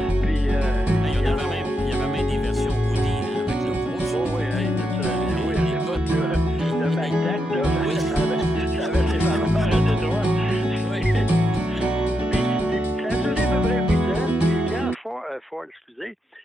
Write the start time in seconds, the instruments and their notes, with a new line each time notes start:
0.09 upright bass F#1, steel-string acoustic guitar F#3 A3 C#4 F#4, tambourine
0.21 steel-string acoustic guitar F#3 A3 C#4 F#4
0.36 tambourine
0.48 steel-string acoustic guitar F#3 A3 C#4 F#4, tambourine
0.61 steel-string acoustic guitar F#3 A3 C#4 F#4, tambourine
0.74 tambourine
0.86 upright bass G#1, steel-string acoustic guitar A2 E3 F#3 A3 C#4 F#4, tambourine
1.13 upright bass F#1, steel-string acoustic guitar A3 C#4 F#4 G#4, tambourine
1.25 steel-string acoustic guitar A3 C#4 F#4 G#4
1.38 upright bass F#1, steel-string acoustic guitar F#2 C#3 A3 C#4 F#4 G#4, tambourine
1.64 steel-string acoustic guitar A3 C#4 F#4 G#4, tambourine
1.77 upright bass F#1, steel-string acoustic guitar A3 C#4 F#4 G#4, tambourine
1.91 steel-string acoustic guitar F#2 C#3 A3 C#4 F#4 G#4, tambourine
2.16 upright bass F#1, steel-string acoustic guitar A3 C#4 F#4 G#4, tambourine
2.30 steel-string acoustic guitar A3 C#4 F#4 G#4
2.43 upright bass A1, tambourine
2.56 steel-string acoustic guitar A3 C#4 F#4 G#4
2.69 upright bass A1, steel-string acoustic guitar A3 C#4 F#4 G#4, tambourine
2.83 tambourine
2.94 steel-string acoustic guitar F#2 C#3 A3 C#4 F#4 G#4, tambourine
3.21 steel-string acoustic guitar A3 C#4 F#4 G#4, tambourine
3.34 steel-string acoustic guitar A3 C#4 F#4 G#4, tambourine
3.47 upright bass B1, steel-string acoustic guitar B2 F#3 C#4 D4 F#4, tambourine
3.73 upright bass B1, steel-string acoustic guitar F#3 C#4 D4 F#4, tambourine
3.85 steel-string acoustic guitar C#4 D4 F#4
3.98 upright bass B1, steel-string acoustic guitar B2 F#3 C#4 D4 F#4, tambourine
4.25 upright bass A1, steel-string acoustic guitar F#3 C#4 D4 F#4, tambourine
4.38 steel-string acoustic guitar C#4 D4 F#4
4.51 clean electric guitar F#3 D4, tambourine
4.64 steel-string acoustic guitar C#4 D4 F#4, tambourine
4.77 steel-string acoustic guitar F#3 C#4 D4 F#4, clean electric guitar A3 F#4, tambourine
4.90 clean electric guitar F#3 D4, tambourine
5.02 upright bass B1, steel-string acoustic guitar B2 F#3 C#4 D4 F#4, tambourine
5.28 upright bass D2, steel-string acoustic guitar E3 A3 E4 F#4, tambourine
5.42 steel-string acoustic guitar A3 E4 F#4, tambourine
5.54 upright bass D2, steel-string acoustic guitar D3 E3 A3 E4 F#4, tambourine
5.80 steel-string acoustic guitar E3 A3 E4 F#4, tambourine
5.95 upright bass D2, steel-string acoustic guitar A3 E4 F#4
6.06 steel-string acoustic guitar D3 E3 A3 E4 F#4, tambourine
6.34 upright bass D2, steel-string acoustic guitar E3 A3 E4 F#4, tambourine
6.46 steel-string acoustic guitar A3 E4 F#4
6.58 steel-string acoustic guitar E3 B3 D4 G#4
6.71 steel-string acoustic guitar B3 D4 G#4
6.84 steel-string acoustic guitar E3 B3 D4 G#4, clean electric guitar B3 G#4
6.97 clean electric guitar F#4
7.10 steel-string acoustic guitar E3 B3 D4 G#4, clean electric guitar G#3 E4
7.23 clean electric guitar F#3 D4
7.36 clean electric guitar E3 C#4, steel-string acoustic guitar E3 B3 D4 G#4
7.49 clean electric guitar D3 B3, steel-string acoustic guitar B3 D4 G#4
7.63 upright bass D2, steel-string acoustic guitar D3 E3 A3 E4 F#4, tambourine
7.89 steel-string acoustic guitar E3 A3 E4 F#4, tambourine
8.02 steel-string acoustic guitar A3 E4 F#4, tambourine
8.15 steel-string acoustic guitar D3 E3 A3 E4 F#4, upright bass D3, tambourine
8.41 upright bass D2, steel-string acoustic guitar E3 A3 E4 F#4, tambourine
8.54 steel-string acoustic guitar A3 E4 F#4
8.67 tambourine
8.82 tambourine
8.93 upright bass D2, steel-string acoustic guitar E3 A3 E4 F#4, clean electric guitar C#4 A4, tambourine
9.06 steel-string acoustic guitar A3 E4 F#4, tambourine
9.19 upright bass E2, steel-string acoustic guitar D3 E3 A3 E4 F#4, clean electric guitar A3 F#4, tambourine
9.33 clean electric guitar G#3 E4
9.45 upright bass G#1, steel-string acoustic guitar E3 A3 E4 F#4, tambourine
9.71 upright bass A1, steel-string acoustic guitar A2 E3 F#3 A3 C#4 F#4, tambourine
9.96 upright bass A1, steel-string acoustic guitar F#3 A3 C#4 F#4, tambourine
10.10 steel-string acoustic guitar F#3 A3 C#4 F#4, tambourine
10.23 steel-string acoustic guitar A2 E3 F#3 A3 C#4 F#4, tambourine
10.48 steel-string acoustic guitar F#3 A3 C#4 F#4, tambourine
10.62 steel-string acoustic guitar F#3 A3 C#4 F#4
10.76 tambourine
11.02 upright bass G#1, steel-string acoustic guitar F#3 A3 C#4 F#4, tambourine
11.15 steel-string acoustic guitar F#3 A3 C#4 F#4, tambourine
11.28 upright bass A1, steel-string acoustic guitar A2 E3 F#3 A3 C#4 F#4, tambourine
11.54 upright bass B1, steel-string acoustic guitar F#3 A3 D4 F#4, tambourine
11.80 steel-string acoustic guitar B2 F#3 A3 D4 F#4, tambourine
12.06 steel-string acoustic guitar F#3 A3 D4 F#4, tambourine
12.19 steel-string acoustic guitar A3 D4 F#4
12.32 steel-string acoustic guitar B2 F#3 A3 D4 F#4, upright bass B2, tambourine
12.58 upright bass D2, steel-string acoustic guitar F#3 A3 D4 F#4, tambourine
12.72 steel-string acoustic guitar A3 D4 F#4
12.84 tambourine
13.09 upright bass B1, steel-string acoustic guitar F#3 A3 D4 F#4, tambourine
13.22 steel-string acoustic guitar A3 D4 F#4, clean electric guitar C#4 A4, tambourine
13.36 upright bass B1, steel-string acoustic guitar B2 F#3 A3 D4 F#4, clean electric guitar A3 F#4, tambourine
13.48 clean electric guitar F#3 D4
13.62 upright bass D2, steel-string acoustic guitar F#3 A3 D4 F#4, tambourine
13.88 upright bass E2, steel-string acoustic guitar E3 G#3 B3 E4 F#4, tambourine
14.14 upright bass E2, steel-string acoustic guitar G#3 B3 E4 F#4, tambourine
14.26 steel-string acoustic guitar B3 E4 F#4, tambourine
14.40 steel-string acoustic guitar E3 G#3 B3 E4 F#4, tambourine
14.66 steel-string acoustic guitar G#3 B3 E4 F#4, tambourine
14.79 steel-string acoustic guitar B3 E4 F#4
14.93 tambourine